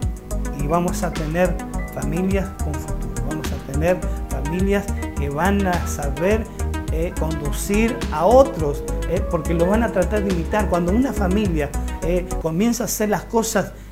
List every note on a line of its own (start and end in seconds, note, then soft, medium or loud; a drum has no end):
0.00 0.24 G#1 medium
0.00 6.84 D#3 medium
0.00 0.09 F#3 medium
0.00 2.27 G#3 medium
0.00 2.27 B3 medium
0.00 2.27 F#4 medium
0.00 kick loud
0.00 closed hi-hat medium
0.17 closed hi-hat soft
0.31 0.52 G#1 loud
0.31 0.44 G#3 medium
0.31 closed hi-hat loud
0.45 0.56 B3 loud
0.45 closed hi-hat medium
0.59 0.70 G#1 medium
0.59 0.66 F#3 medium
0.59 closed hi-hat medium
0.74 closed hi-hat soft
0.88 1.09 G#1 medium
0.88 1.02 G#3 medium
0.88 closed hi-hat medium
1.02 1.13 B3 loud
1.02 closed hi-hat medium
1.16 1.38 G#1 medium
1.16 1.23 F#3 medium
1.16 snare loud
1.16 closed hi-hat medium
1.31 closed hi-hat soft
1.45 1.56 G#1 loud
1.45 1.59 G#3 medium
1.45 closed hi-hat loud
1.59 1.70 B3 loud
1.59 closed hi-hat medium
1.74 1.84 G#1 loud
1.74 1.80 F#3 medium
1.74 closed hi-hat medium
1.88 closed hi-hat soft
2.02 2.24 G#1 medium
2.02 2.16 G#3 medium
2.02 closed hi-hat medium
2.16 2.27 B3 medium
2.16 closed hi-hat medium
2.31 2.52 D#2 loud
2.31 2.37 G3 medium
2.31 6.84 G3 medium
2.31 6.84 A#3 medium
2.31 6.84 G4 medium
2.31 kick loud
2.31 closed hi-hat medium
2.45 closed hi-hat soft
2.59 2.81 D#2 medium
2.59 2.73 A#3 medium
2.59 closed hi-hat medium
2.74 2.84 D#4 loud
2.74 closed hi-hat medium
2.88 3.09 D#1 medium
2.88 2.94 G3 medium
2.88 closed hi-hat medium
3.02 closed hi-hat soft
3.16 3.27 D#1 medium
3.16 3.30 A#3 medium
3.16 closed hi-hat medium
3.31 3.42 D#4 loud
3.31 closed hi-hat medium
3.45 3.56 D#2 medium
3.45 3.52 G3 medium
3.45 snare loud
3.45 closed hi-hat medium
3.59 closed hi-hat soft
3.74 3.85 D#2 medium
3.74 3.87 A#3 medium
3.74 closed hi-hat loud
3.88 3.99 D#4 loud
3.88 closed hi-hat medium
4.02 4.24 A#1 loud
4.02 4.09 G3 medium
4.02 closed hi-hat medium
4.17 closed hi-hat soft
4.31 4.52 A#1 loud
4.31 4.45 A#3 medium
4.31 closed hi-hat medium
4.45 4.56 D#4 medium
4.45 closed hi-hat medium
4.59 4.81 D#2 medium
4.59 4.66 G3 medium
4.59 kick loud
4.59 closed hi-hat medium
4.74 closed hi-hat soft
4.88 5.09 D#2 loud
4.88 5.02 A#3 medium
4.88 closed hi-hat medium
5.02 5.13 D#4 loud
5.02 closed hi-hat soft
5.17 5.27 D#2 medium
5.17 5.23 G3 medium
5.17 closed hi-hat medium
5.31 closed hi-hat soft
5.45 5.67 D#2 medium
5.45 5.59 A#3 medium
5.45 closed hi-hat medium
5.60 5.70 D#4 loud
5.60 closed hi-hat soft
5.74 5.95 D#2 medium
5.74 5.80 G3 medium
5.74 snare loud
5.74 closed hi-hat medium
5.88 closed hi-hat soft
6.02 6.13 A#1 medium
6.02 6.16 A#3 medium
6.02 closed hi-hat medium
6.17 6.27 D#4 loud
6.17 closed hi-hat soft
6.31 6.42 D#2 loud
6.31 6.37 G3 medium
6.31 kick medium
6.31 closed hi-hat medium
6.45 closed hi-hat soft
6.59 6.81 D#2 medium
6.59 6.73 A#3 medium
6.59 closed hi-hat medium
6.74 6.84 D#4 loud
6.74 closed hi-hat medium
6.88 7.09 C#2 loud
6.88 11.41 C#3 medium
6.88 11.41 E3 medium
6.88 6.94 G#3 medium
6.88 11.41 G#3 medium
6.88 11.41 E4 medium
6.88 kick loud
6.88 closed hi-hat soft
7.02 closed hi-hat soft
7.16 7.38 C#2 medium
7.16 7.30 C#4 medium
7.16 closed hi-hat medium
7.31 7.41 E4 loud
7.31 closed hi-hat soft
7.45 7.67 G#1 medium
7.45 7.52 G#3 medium
7.45 closed hi-hat medium
7.59 closed hi-hat soft
7.74 7.84 G#1 medium
7.74 7.87 C#4 medium
7.74 8.04 A#4 medium
7.74 closed hi-hat medium
7.88 7.99 E4 loud
7.88 closed hi-hat soft
8.02 8.13 C#2 medium
8.02 8.09 G#3 medium
8.02 8.47 G#4 loud
8.02 snare loud
8.02 closed hi-hat soft
8.17 closed hi-hat soft
8.31 8.41 C#2 medium
8.31 8.45 C#4 medium
8.31 closed hi-hat medium
8.45 8.56 E4 loud
8.45 8.90 A#4 loud
8.45 closed hi-hat soft
8.59 8.81 G#1 loud
8.59 8.66 G#3 medium
8.59 kick medium
8.59 closed hi-hat medium
8.74 closed hi-hat soft
8.88 9.09 G#1 loud
8.88 9.02 C#4 medium
8.88 9.16 B4 loud
8.88 closed hi-hat medium
9.02 9.13 E4 loud
9.02 closed hi-hat soft
9.16 9.38 C#2 medium
9.16 9.23 G#3 medium
9.16 9.62 C#5 loud
9.16 kick loud
9.16 closed hi-hat medium
9.31 closed hi-hat soft
9.45 9.67 C#2 loud
9.45 9.59 C#4 medium
9.45 closed hi-hat medium
9.60 9.70 E4 loud
9.60 10.04 A#4 loud
9.60 closed hi-hat medium
9.74 9.84 C#2 medium
9.74 9.80 G#3 medium
9.74 closed hi-hat medium
9.88 closed hi-hat soft
10.02 10.24 C#2 medium
10.02 10.16 C#4 medium
10.02 10.33 B4 loud
10.02 closed hi-hat medium
10.16 10.27 E4 loud
10.16 closed hi-hat soft
10.31 10.52 C#2 loud
10.31 10.37 G#3 medium
10.31 10.90 A#4 loud
10.31 snare loud
10.31 closed hi-hat medium
10.45 closed hi-hat soft
10.59 10.70 C#2 medium
10.59 10.73 C#4 medium
10.59 closed hi-hat medium
10.74 10.84 E4 loud
10.74 closed hi-hat medium
10.88 10.99 C#2 loud
10.88 10.94 G#3 medium
10.88 11.31 G#4 medium
10.88 closed hi-hat soft
11.02 closed hi-hat soft
11.16 11.38 C#2 medium
11.16 11.30 C#4 medium
11.16 closed hi-hat medium
11.31 11.42 E4 loud
11.31 closed hi-hat soft
11.45 11.67 B1 loud
11.45 12.41 D#3 medium
11.45 12.41 F#3 medium
11.45 11.52 F#3 medium
11.45 12.41 B3 medium
11.45 12.41 F#4 medium
11.45 kick loud
11.45 closed hi-hat medium
11.59 closed hi-hat soft
11.74 11.95 B1 medium
11.74 11.87 B3 medium
11.74 closed hi-hat medium
11.88 11.99 D#4 loud
11.88 closed hi-hat medium
12.02 12.24 F#1 medium
12.02 12.09 F#3 medium
12.02 closed hi-hat medium
12.17 closed hi-hat soft
12.31 12.41 F#1 medium
12.31 12.41 B3 medium
12.31 12.41 C#4 loud
12.31 closed hi-hat medium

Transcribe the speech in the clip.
Y vamos a tener familias con futuro, vamos a tener familias que van a saber eh, conducir a otros, eh, porque lo van a tratar de imitar. Cuando una familia comienza a hacer las cosas